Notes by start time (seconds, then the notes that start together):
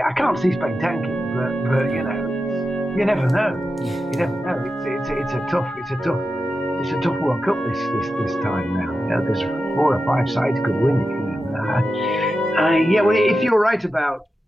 0.16 C#3 F#3 A#3 C#5
0.65 D#3
1.12 F3
1.59 F#3
2.05 G#3
2.51 F#3
2.96 F3 C#4 A#4
4.43 G#3 C#4 G#4 G#5
5.99 F#2 C#4 A#4 A#5
6.24 A#2
6.48 C#3
6.73 F#3
6.98 C#3
7.23 A#2
7.45 F#2 A#2 C#5 C#6
7.69 A#2
7.94 C#3
8.17 F#3
8.41 C#3 B4 B5
8.65 A#2
8.88 D#2 A#2 A#4 A#5
9.12 C#3
9.35 D#3
9.59 G3
9.83 D#3
10.06 C#3
10.28 A#2 A#4 A#5
10.50 C#3
10.73 D#3
10.96 G3
11.20 D#3
11.42 C#3
11.63 G#2 D#4 B4 B5
11.86 B2
12.09 D#3
12.32 F#3
12.56 D#3
12.78 B2
13.01 G#2 C5 C6
13.26 C3